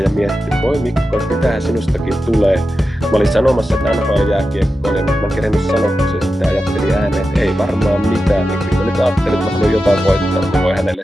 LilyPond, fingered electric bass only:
\new Staff \with { instrumentName = "Fingered electric bass" } { \clef bass \time 4/4 \key fis \minor \tempo 4 = 132 a,,4. a,,4~ a,,16 e,4~ e,16 | e,,4. e,,4~ e,,16 b,,4~ b,,16 | cis,4. cis,4~ cis,16 gis,,4~ gis,,16 | fis,4. fis,4~ fis,16 cis,4~ cis,16 |
fis,8. fis,8. fis,8. fis,8. fis,4 | fis,8. fis,8. fis,8. fis,8. fis,4 | }